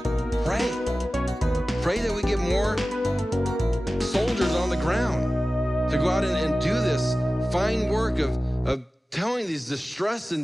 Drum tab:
CC |----------------|----------------|x---------------|----------------|
HH |xxxxxxxxxxxxxxxx|xxxxxxxxxxxxxxxx|----------------|----------------|
SD |----o-------o---|----o-------oooo|o---------------|----------------|
BD |o-o-------o-----|o-o-------o-----|----------------|----------------|